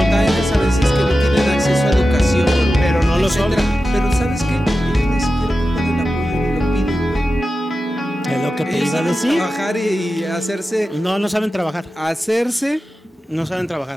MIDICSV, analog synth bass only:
0, 0, Header, 1, 2, 480
1, 0, Start_track
1, 0, Key_signature, 3, "minor"
1, 0, Tempo, 550459
1, 714, Time_signature, 4, 2, 24, 8
1, 11920, End_track
2, 0, Start_track
2, 0, Title_t, "Analog synth bass"
2, 0, Program_c, 0, 38
2, 0, Note_on_c, 0, 32, 89
2, 208, Note_off_c, 0, 32, 0
2, 244, Note_on_c, 0, 28, 99
2, 451, Note_off_c, 0, 28, 0
2, 478, Note_on_c, 0, 35, 96
2, 687, Note_off_c, 0, 35, 0
2, 720, Note_on_c, 0, 37, 112
2, 928, Note_off_c, 0, 37, 0
2, 965, Note_on_c, 0, 37, 114
2, 1172, Note_off_c, 0, 37, 0
2, 1205, Note_on_c, 0, 37, 99
2, 1411, Note_off_c, 0, 37, 0
2, 1441, Note_on_c, 0, 37, 115
2, 1649, Note_off_c, 0, 37, 0
2, 1677, Note_on_c, 0, 37, 97
2, 1887, Note_off_c, 0, 37, 0
2, 1915, Note_on_c, 0, 41, 87
2, 2126, Note_off_c, 0, 41, 0
2, 2156, Note_on_c, 0, 37, 91
2, 2367, Note_off_c, 0, 37, 0
2, 2400, Note_on_c, 0, 38, 96
2, 2608, Note_off_c, 0, 38, 0
2, 2639, Note_on_c, 0, 28, 101
2, 2848, Note_off_c, 0, 28, 0
2, 2882, Note_on_c, 0, 28, 97
2, 3090, Note_off_c, 0, 28, 0
2, 3124, Note_on_c, 0, 28, 88
2, 3331, Note_off_c, 0, 28, 0
2, 3359, Note_on_c, 0, 28, 87
2, 3568, Note_off_c, 0, 28, 0
2, 3597, Note_on_c, 0, 28, 102
2, 3807, Note_off_c, 0, 28, 0
2, 3841, Note_on_c, 0, 32, 82
2, 4049, Note_off_c, 0, 32, 0
2, 4083, Note_on_c, 0, 28, 92
2, 4290, Note_off_c, 0, 28, 0
2, 4317, Note_on_c, 0, 30, 86
2, 4527, Note_off_c, 0, 30, 0
2, 4556, Note_on_c, 0, 28, 97
2, 4766, Note_off_c, 0, 28, 0
2, 4796, Note_on_c, 0, 28, 91
2, 5007, Note_off_c, 0, 28, 0
2, 5036, Note_on_c, 0, 28, 94
2, 5246, Note_off_c, 0, 28, 0
2, 5275, Note_on_c, 0, 28, 96
2, 5486, Note_off_c, 0, 28, 0
2, 5515, Note_on_c, 0, 28, 94
2, 5726, Note_off_c, 0, 28, 0
2, 5759, Note_on_c, 0, 30, 90
2, 5968, Note_off_c, 0, 30, 0
2, 5996, Note_on_c, 0, 28, 81
2, 6207, Note_off_c, 0, 28, 0
2, 6232, Note_on_c, 0, 28, 92
2, 6444, Note_off_c, 0, 28, 0
2, 11920, End_track
0, 0, End_of_file